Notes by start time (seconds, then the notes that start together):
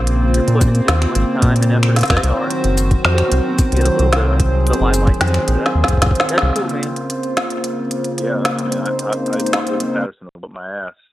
Already playing: A#1 C#3 A#3 C4 F4 C5
0.07 closed hi-hat
0.34 closed hi-hat
0.48 A#2, closed hi-hat
0.61 kick, closed hi-hat, cabasa
0.75 closed hi-hat
0.88 D#2, finger snap, snare, closed hi-hat
1.02 finger snap, closed hi-hat
1.15 G#1, closed hi-hat
1.42 A#2, kick, closed hi-hat
1.56 closed hi-hat
1.63 closed hi-hat
1.83 finger snap, closed hi-hat
1.96 snare, closed hi-hat
1.99 closed hi-hat
2.01 snare, closed hi-hat
2.05 closed hi-hat
2.08 F2, finger snap, kick, snare, closed hi-hat
2.10 closed hi-hat
2.17 snare
2.23 C2 D#3 F#3 F#4 C5, closed hi-hat
2.50 closed hi-hat
2.64 F#1, closed hi-hat
2.78 closed hi-hat, cabasa
2.91 kick, closed hi-hat
3.04 F2, finger snap, snare
3.18 finger snap, closed hi-hat
3.31 C2, closed hi-hat
3.58 kick, closed hi-hat, cabasa
3.72 C2, closed hi-hat
3.77 closed hi-hat
3.81 closed hi-hat
3.85 closed hi-hat
3.99 C2, closed hi-hat
4.13 snare, closed hi-hat
4.39 G#4, kick, closed hi-hat
4.67 closed hi-hat
4.73 closed hi-hat
4.80 F#1
4.94 closed hi-hat, cabasa
5.07 kick, closed hi-hat
5.14 closed hi-hat
5.21 F2, finger snap, snare, closed hi-hat
5.28 closed hi-hat
5.34 finger snap, closed hi-hat
5.48 A#1, closed hi-hat
5.66 snare
5.75 D#2
5.84 snare
5.88 kick, closed hi-hat
5.93 kick
5.97 kick
6.02 kick, snare, closed hi-hat
6.06 kick
6.11 kick
6.15 closed hi-hat
6.20 snare
6.29 closed hi-hat
6.38 snare
6.42 C2
6.56 C#3 A#3 C4 F4 C5, closed hi-hat
6.69 closed hi-hat
6.83 closed hi-hat
6.96 closed hi-hat
7.10 closed hi-hat
7.23 closed hi-hat
7.37 snare, closed hi-hat
7.50 closed hi-hat
7.64 closed hi-hat
7.91 closed hi-hat
8.04 closed hi-hat
8.18 closed hi-hat
8.45 snare, closed hi-hat
8.59 closed hi-hat
8.72 D#4, closed hi-hat
8.86 closed hi-hat
8.99 closed hi-hat
9.13 closed hi-hat
9.26 closed hi-hat
9.33 closed hi-hat
9.40 closed hi-hat
9.46 closed hi-hat
9.53 snare, closed hi-hat
9.67 closed hi-hat
9.80 closed hi-hat